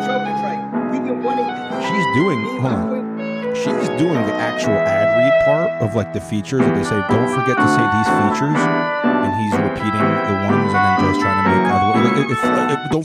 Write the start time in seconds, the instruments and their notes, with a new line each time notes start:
Already playing: double bass C#2, grand piano C#2 C#3 E3 C#4 D#4 G#4, violin F#5
0.25 violin G#5
0.72 grand piano B1 B2 E3 G#3 B3 G#4, double bass B1
1.23 violin G#5
1.49 violin F#5
1.70 double bass C2, grand piano C2 C3 E3 G3 C4 G4, violin G5
1.84 violin B5
2.20 violin C6
2.66 double bass A1, grand piano A1 A2 E3 A3 C#4 A4
3.19 violin C#5
3.42 violin B4
3.64 double bass B1, grand piano B1 B2 E3 G#3 B3
3.69 grand piano G#4
3.79 violin C#5
4.12 grand piano B1 B2 D#3 A3 B3 F#4, double bass B1, violin D#5
4.62 double bass E2, grand piano E2 E3 G#3 B3 G#4, violin E5
6.59 double bass E2, grand piano E2 E3 G3 B3 G4, violin G5
6.84 bandoneon D4
7.08 grand piano B1 B2 E3 G3 B3 G4, double bass B1, bandoneon E4
7.32 bandoneon G4
7.57 double bass D2, grand piano D2 D3 A3 C4 F#4, bandoneon F#4, violin A5
8.05 grand piano A1 A2 D3 A3 C4 F#4, double bass A1, bandoneon F#4
8.30 double bass D2, bandoneon E4
8.37 grand piano C#2
8.43 grand piano D2
8.49 grand piano D#2
8.54 double bass E2, grand piano E2 D3 E3 G3 B3 E4, bandoneon D4, violin B5
9.03 double bass B1, grand piano B1 B2 D3 G3 B3 E4, violin A5
9.52 double bass E2, grand piano E2 E3 G3 C4 G4, violin G5
9.79 bandoneon E4
9.99 grand piano E2 E3 G3 C4 G4, double bass E2
10.48 double bass G1, grand piano G1 G2 D3 G3 B3 G4, bandoneon G4, violin B5
10.74 bandoneon F#4
10.97 double bass D2, grand piano D2 D3 G3 B3 G4, bandoneon G4
11.21 bandoneon A4
11.45 double bass F#1, grand piano F#2 E3 F#3 A#3 C#4 F#4, bandoneon A#4, violin C#6
11.64 bandoneon G#4
11.69 bandoneon F#4
11.94 double bass C#2, grand piano C#2 C#3 E3 A#3 C#4 F#4, bandoneon E4
12.19 bandoneon G#4
12.30 bandoneon A4
12.42 grand piano B1 B2 E3 A3 B3 F#4, double bass B1, violin F#5